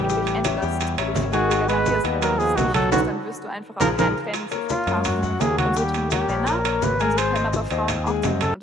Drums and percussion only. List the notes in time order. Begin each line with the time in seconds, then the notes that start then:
0.09 high bongo, maracas
0.27 high bongo, high conga, high timbale, maracas
0.44 high bongo, high conga, high timbale, low timbale, maracas
0.62 high bongo, high conga, maracas
0.80 high bongo, high conga, high timbale, maracas
0.97 high bongo, high conga, high timbale, maracas
1.15 high bongo, low bongo, high conga, low timbale, maracas
1.33 high conga, high timbale, maracas
1.51 high bongo, high conga, high timbale, maracas
1.68 high bongo, high conga, high timbale, maracas
1.86 high bongo, high conga, low timbale, maracas
2.04 high bongo, high conga, high timbale, maracas
2.22 high bongo, high conga, high timbale, maracas
2.40 high bongo, high conga, maracas
2.58 high bongo, low bongo, high conga, high timbale, low timbale, maracas
2.74 high conga, high timbale, maracas
2.92 low bongo, high conga, high timbale, maracas
3.81 low bongo, high conga, high timbale, maracas
3.98 low bongo, high conga, high timbale, maracas
4.34 high bongo, high conga, high timbale, maracas
4.52 high bongo, high conga, high timbale, maracas
4.69 high bongo, high conga, low timbale, maracas
4.87 high bongo, high conga, high timbale, maracas
5.04 high bongo, high conga, low conga, high timbale, maracas
5.23 high bongo, high conga, low conga, maracas
5.41 high bongo, low bongo, high conga, high timbale, low timbale, maracas
5.58 high conga, high timbale, maracas
5.76 high bongo, maracas
5.94 high bongo, high conga, high timbale, maracas
6.10 high bongo, high conga, high timbale, low timbale, maracas
6.29 high bongo, high conga, maracas
6.47 high bongo, high conga, high timbale, maracas
6.65 high bongo, high conga, high timbale, maracas
6.82 high bongo, low bongo, high conga, low timbale, maracas
7.00 high conga, high timbale, maracas
7.18 high bongo, high conga, high timbale, maracas
7.35 high bongo, high conga, high timbale, maracas
7.53 high bongo, high conga, low timbale, maracas
7.71 high bongo, high conga, high timbale, maracas
7.88 high bongo, high conga, low conga, high timbale, maracas
8.07 high bongo, high conga, maracas
8.23 high bongo, low bongo, high conga, high timbale, low timbale, maracas
8.41 high conga, high timbale, maracas